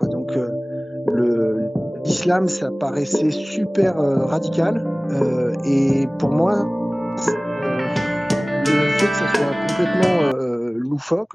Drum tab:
HH |x-xx-x|x-xx-x|x-xx-x|x-xx-x|
SD |---r--|---r--|---r--|---r--|
BD |o----o|o----o|o----o|o----o|

HH |xxxxxx|
SD |---r--|
BD |o----o|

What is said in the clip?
Donc euh, l'islam ça paraissait super radical et pour moi le fait que ça soit complètement loufoque